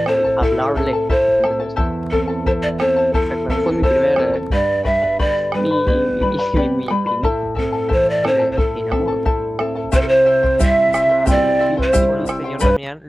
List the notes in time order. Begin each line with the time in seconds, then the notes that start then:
Already playing: A2
0.06 C4 E4 A4 C5 E5 A5, bombo rim
0.25 E4 A4 A5
0.41 E4 A4 C5 E5 A5, bombo low
0.75 C4 E4 A4 E5 A5, bombo low
0.93 E4 A4 A5
1.09 E4 A4 C5 E5 A5, bombo low
1.43 C4 E4 A4 E5 A5, bombo rim
1.60 E4 A4 A5
1.76 E2 E4 A4 C5 E5 A5, bombo low
2.11 C4 E4 A4 E5 A5, bombo low
2.27 E4 A4 A5
2.46 E3 E4 A4 C5 E5 A5, bombo low
2.62 D5
2.80 C4 E4 A4 C5 E5 A5, bombo rim
2.96 E4 A4 A5
3.13 E4 A4 C5 E5 A5, bombo low
3.48 C4 E4 A4 E5 A5, bombo low
3.66 E4 A4 A5
3.82 E4 A4 C5 E5 A5, bombo low
4.16 C4 E4 A4 E5 A5, bombo rim
4.34 E4 A4 A5
4.50 G2 G4 B4 D5 G5 B5, bombo low
4.83 G3 B4 D5 E5 G5 B5, bombo low
5.02 B4 D5 B5
5.19 D3 G4 B4 D5 G5 B5, bombo low
5.52 G3 B4 D5 G5 B5, bombo rim
5.71 B4 D5 B5
5.87 B3 G4 B4 D5 G5 B5, bombo low
6.21 G3 B4 D5 G5 B5, bombo low
6.39 B4 D5 B5
6.54 B3 G4 B4 D5 G5 B5, bombo low
6.88 G3 B4 D5 G5 B5, bombo rim
7.07 B4 D5 B5
7.23 A2 E4 A4 C5 E5 A5, bombo low
7.55 C4 E4 A4 E5 A5, bombo low
7.60 A4
7.73 E4 A4 A5
7.89 E3 E4 A4 C5 E5 A5, bombo low
7.93 C5
8.10 D5
8.23 C4 E4 A4 E5 A5, bombo rim
8.27 C5
8.39 E4 A4 A5
8.52 C5
8.57 E4 A4 C5 E5 A5, bombo low
8.91 C4 E4 A4 E5 A5, bombo rim, bombo low
9.08 E4 A4 A5
9.25 E4 A4 C5 E5 A5, bombo low
9.59 C4 E4 A4 E5 A5, bombo rim
9.75 E4 A4 A5
9.92 C3 E4 G4 C5 E5 G5, bombo low, shaker
10.00 A4
10.07 C5
10.25 E4 C5 E5 G5
10.43 E4 C5 G5, bombo low
10.59 G3 C4 E4 G4 C5 E5 G5, bombo low, shaker
10.63 E5
10.94 E4 C5 E5 G5, bombo rim, shaker
11.10 E4 C5 G5
11.26 G3 C4 E4 G4 C5 E5 G5, bombo low, shaker
11.31 D5
11.59 E4 C5 E5 G5
11.77 E4 C5 G5, bombo low
11.82 C5
11.93 G3 C4 E4 G4 C5 E5 G5, bombo low, shaker
12.26 E4 C5 E5 G5, bombo rim, shaker
12.44 E4 C5 G5
12.60 G2 G4 B4 D5 G5 B5, bombo low, shaker